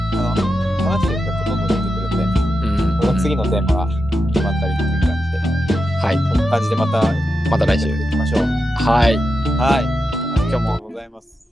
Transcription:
Already playing: A1 E5
0.13 A2 E3, closed hi-hat
0.36 F#1 A2 F#3, snare, closed hi-hat
0.43 C#5
0.59 snare
0.79 A2 F#3, closed hi-hat
0.89 C5
1.03 G1 A2 E3, kick, closed hi-hat
1.09 E5
1.46 A2 E3, closed hi-hat
1.69 A1 A2 F#3, snare, closed hi-hat
2.12 A2 F#3, closed hi-hat
2.36 C#2 A2 E3, kick, closed hi-hat
2.77 A2 E3, kick, closed hi-hat
3.02 C2 A2 F#3, snare, closed hi-hat
3.44 A2 F#3, closed hi-hat
3.68 C#2 A2 E3, kick, closed hi-hat
4.12 A2 E3, closed hi-hat
4.34 D2 A2 F#3, snare, closed hi-hat
4.40 G5
4.79 A2 F#3, closed hi-hat
5.02 E2 B2, kick, closed hi-hat
5.06 G5
5.44 E2 B2, closed hi-hat
5.68 E2 F#2 C#3, snare, closed hi-hat
5.75 E5
6.12 E2 C#3, closed hi-hat
6.35 E2 G#2 B2, kick, closed hi-hat
6.39 D5
6.77 E2 B2, closed hi-hat
6.86 C#5
7.01 E2 C#3, snare, closed hi-hat
7.06 A5
7.45 E2 C#3, closed hi-hat
7.68 D2 D3 A3, kick, closed hi-hat
7.73 A5
8.11 D3 A3, closed hi-hat
8.35 A1 D3 B3, snare, closed hi-hat
8.40 F#5
8.78 D3 B3, closed hi-hat
9.02 C2 D3 A3, kick, closed hi-hat
9.07 E5
9.45 D3 A3, closed hi-hat
9.69 B1 D3 B3 E5, snare, closed hi-hat
10.13 D3 B3, muted fingered electric bass stroke, closed hi-hat
10.36 A1 A2 E3 E5, kick, closed hi-hat

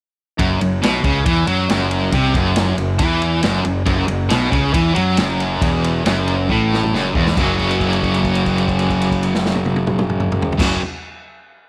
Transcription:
0.38 F#1 F#2, kick, ride
0.61 F#1 F#2, ride
0.82 B1 B2, snare, ride
1.04 C#2 C#3, kick, ride
1.25 E2 E3, kick, ride
1.47 F#2 F#3, ride
1.69 F#1 F#2, snare, ride
1.91 ride
2.12 C2 C3, kick, ride
2.34 F#1 F#2, kick, ride
2.56 snare, ride
2.77 F#1 F#2, ride
2.99 E2 E3, kick, ride
3.22 ride
3.43 F#1 F#2, snare, ride
3.65 F#1 F#2, ride
3.86 F#1 F#2, kick, ride
4.07 F#1 F#2, ride
4.29 B1 B2, snare, ride
4.51 C#2 C#3, kick, ride
4.73 E2 E3, kick, ride
4.95 F#2 F#3, ride
5.17 F#1 F#2, snare, ride
5.40 ride
5.61 E1 E2, kick, ride
5.84 ride
6.05 F#1 F#2, snare, ride
6.28 ride
6.49 A1 A2, kick
6.74 snare
6.83 mid tom
6.92 F#1 F#2, snare
7.15 E1 E2, kick
7.27 snare
7.37 F#1 F#2 C#3 F#3 A#3 C#4, kick, crash
7.41 F#4
7.59 kick, crash
7.71 crash
7.81 kick, crash
7.93 crash
8.03 kick, crash
8.14 crash
8.24 kick, crash
8.35 crash
8.46 kick, crash
8.58 crash
8.68 kick, crash
8.79 crash
8.90 kick, crash
9.02 crash
9.12 kick, crash
9.23 crash
9.35 snare
9.46 snare
9.55 high tom
9.66 high tom
9.76 high tom
9.87 mid tom
9.99 mid tom
10.10 mid tom
10.20 mid tom
10.32 mid tom
10.42 floor tom
10.52 floor tom
10.57 F#1 F#2 C#3 F#3 A#3 C#4 F#4, kick, snare, crash

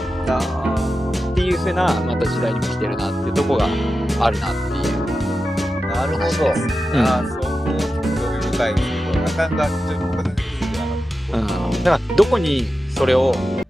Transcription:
Already playing: C4 D#4 A4
0.03 F1
0.27 F3 A3 D#4 G4
0.40 D#2 G4, snare, closed hi-hat
0.64 F3 A3 C4 D#4 F4 G4
0.76 C2, kick, open hi-hat
1.13 F4, snare, closed hi-hat
1.37 G4, kick
1.50 E2 B3 D#4 G#4, kick, open hi-hat
1.88 E3 G#3 D#4 F#4 A#4, snare, closed hi-hat
2.13 B4
2.24 B2 D#4 F#4 A#4, kick, open hi-hat
2.62 B4, snare, closed hi-hat
2.87 C#4 E4 G#4
2.99 F#2, kick, open hi-hat
3.22 F#4
3.35 F#3 A#3 E4 F#4 G#4, snare, closed hi-hat
3.60 G2 G#3 A#3 E4, kick, crash
3.73 C#2
4.09 G#4, snare, closed hi-hat
4.32 A#4, snare, open hi-hat
4.46 B1 D#4 F4 B4, kick, open hi-hat
4.70 C#4 D#4 G#4
4.83 E3 A3 D4, snare, closed hi-hat
5.07 B1 F3 A#3 C#4 D#4 A#4, open hi-hat
5.20 F#2, kick, open hi-hat
5.45 C#5
5.57 C#5, snare, closed hi-hat
5.83 D4 G4 B4
5.94 E2, kick, open hi-hat
6.20 G4 B4 D5
6.31 snare, closed hi-hat
6.55 A#2 D#3 A3 C#4 G4 D5
6.68 D#2 G4 A4 D#5, kick, open hi-hat
7.05 D#3 A3 C#4 D#4 G4, snare, closed hi-hat
7.28 D#2 F4
7.42 D2 A3 C#4 F#4, kick, open hi-hat
7.66 D3 F#3 A3 C#4
7.79 A4, snare, closed hi-hat
8.03 D#2 D3 F#3 A3 C#4 B4, open hi-hat
8.16 A1 C#4 F#4 A4, kick, open hi-hat
8.41 snare
8.53 G#4, snare, closed hi-hat
8.65 F#2
8.77 B2 B3 D4 F#4, kick, crash
8.89 E2
9.14 E3 G#3 D4 F#4 B4, kick
9.26 A#4, snare, closed hi-hat
9.51 D#3 A3 C4 D#4 A4
9.63 F2, kick, open hi-hat
10.01 mid tom
10.13 mid tom
10.25 mid tom
10.38 A#1, kick, crash
10.61 A3 A4, snare
10.74 D2 A#3 A#4, kick, hi-hat pedal, ride
11.11 C2, kick, ride
11.48 A#1 F3 A3 A#3 C4 D4, kick, hi-hat pedal, ride
11.72 snare, ride
11.85 G#1, kick, ride
12.10 A#3 A#4
12.22 D#2 B3 B4, kick, hi-hat pedal, ride
12.46 ride
12.59 C#2, kick, ride
12.96 F2 F3 G#3 B3 C#4 D#4, kick, hi-hat pedal, ride
13.33 F#2 F#3 G#3 A#3 C#4 F4, kick, ride
13.57 F#2 C4 C5

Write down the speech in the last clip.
あていう風なまた時代にも来てるなっていうとこがあるなっていうあ、なるほどあーそこは結構興味深いですけど、なかなかちょっと僕は全然気づいてなかったところ。うん、だからどこにそれを